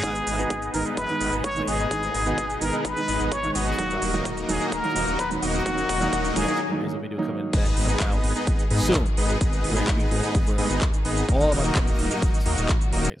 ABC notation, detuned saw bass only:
X:1
M:4/4
L:1/16
Q:1/4=128
K:G#m
V:1 name="Detuned saw bass" clef=bass
G,,,2 G,,,2 G,,,2 G,,, z G,,, z G,,, G,,, G,,,2 G,,,2 | G,,,2 G,,,2 G,,,2 G,,, z G,,, z G,,, G,,, G,,,2 G,,,2 | D,,,2 D,,,2 D,,,2 D,,, z D,,, z D,,, D,,, D,,,2 D,,,2 | D,,,2 D,,,2 D,,,2 D,,, z8 z |
G,,,2 G,,,2 G,,,2 G,,, z G,,, z G,, G,,, D,, z G,,,2 | G,,,2 G,,,2 G,,,2 G,,, z G,,, z G,, G,,, D,, z G,,,2 | D,,,2 D,,,2 D,,,2 D,,, z D,,, z D,, D,,, A,,, z D,,,2 |]